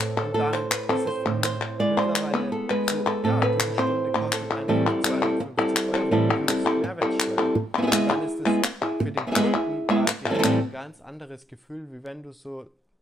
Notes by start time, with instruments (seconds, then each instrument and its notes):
Already playing: nylon-string guitar A2 C4 A4 B4
0.17 nylon-string guitar A4, clap
0.34 nylon-string guitar A2 A4
0.53 nylon-string guitar C5
0.71 nylon-string guitar B4, clap
0.89 nylon-string guitar C4 A4, clap
1.07 nylon-string guitar C5
1.25 nylon-string guitar A2, clap
1.43 nylon-string guitar C5, clap
1.79 nylon-string guitar G#3 E4 D5
1.97 nylon-string guitar C5
2.16 clap
2.33 nylon-string guitar B3 B4
2.52 nylon-string guitar A4
2.70 nylon-string guitar G#3 B4
2.88 clap
3.06 nylon-string guitar A4, clap
3.24 nylon-string guitar A2 C4 E4 A4
3.43 nylon-string guitar B4
3.60 clap
3.78 nylon-string guitar C4 C5
4.14 nylon-string guitar A2, clap
4.32 nylon-string guitar A4, clap
4.51 nylon-string guitar E4, clap
4.68 nylon-string guitar A2 E3 G3 C4 E4 A4
4.86 nylon-string guitar G3 C4 E4 A4
5.03 nylon-string guitar G3 C4 E4 A4, clap
5.22 nylon-string guitar G3 C4 E4 A4
5.40 muted nylon-string guitar stroke
5.57 nylon-string guitar G3 C4 E4 A4
5.76 clap
5.93 nylon-string guitar G3 C4 E4 A4
6.11 nylon-string guitar A2 E3 G3 C4 E4 A4
6.29 nylon-string guitar G3 C4 E4 A4
6.47 nylon-string guitar G3 C4 E4 A4, clap
6.65 nylon-string guitar G3 C4 E4 A4, clap
6.84 muted nylon-string guitar stroke
7.01 nylon-string guitar G3 C4 E4 A4, clap
7.20 clap
7.38 nylon-string guitar G3 C4 E4 A4
7.55 muted nylon-string guitar stroke
7.78 nylon-string guitar B3 E4 G#4 E5
7.82 nylon-string guitar B3 E4 G#4 E5
7.87 nylon-string guitar B3 E4 G#4 E5
7.91 nylon-string guitar G#3 B3 E4 G#4 E5, clap
8.09 nylon-string guitar E4 G#4 E5, clap
8.45 nylon-string guitar G#3 B3 E4 G#4 E5, clap
8.64 muted nylon-string guitar stroke, clap
8.81 nylon-string guitar E4 G#4 E5, clap
9.00 muted nylon-string guitar stroke
9.18 clap
9.27 nylon-string guitar B3 E4 G#4 E5
9.31 nylon-string guitar B3 E4 G#4 E5
9.36 nylon-string guitar G#3 B3 E4 G#4 E5, clap
9.54 nylon-string guitar E4 G#4 E5
9.89 nylon-string guitar G#3 B3 E4 G#4 E5
10.07 muted nylon-string guitar stroke, clap
10.25 nylon-string guitar E4 G#4 E5
10.30 nylon-string guitar E3 G3 C4 E4 A4
10.34 nylon-string guitar E3 G3 C4 E4 A4
10.39 nylon-string guitar E3 G3 C4 E4 A4
10.43 nylon-string guitar A2 E3 G3 C4 E4 A4, clap